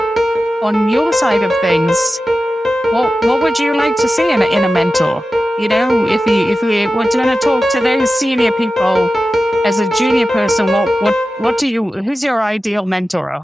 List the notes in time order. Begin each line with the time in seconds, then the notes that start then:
Already playing: A4
0.16 A#4
0.35 A#4
0.74 A4
0.93 A#4
1.12 C5
1.31 A#4
1.50 C#5
1.69 A#4
1.88 C5
2.27 A#4
2.65 C5
2.84 A#4
3.03 A4
3.22 A#4
3.41 A#4
3.80 A4
3.99 A#4
4.18 C5
4.37 A#4
4.56 C#5
4.75 A#4
4.94 C5
5.32 A#4
5.71 C5
5.90 A#4
6.09 A4
6.28 A#4
6.47 A#4
6.85 A4
7.04 A#4
7.23 C5
7.42 A#4
7.62 C#5
7.81 A#4
8.00 C5
8.38 A#4
8.76 C5
8.95 A#4
9.15 A4
9.34 A#4
9.53 A#4
9.91 A4
10.10 A#4
10.29 C5
10.48 A#4
10.67 C#5
10.86 A#4
11.06 C5
11.44 A#4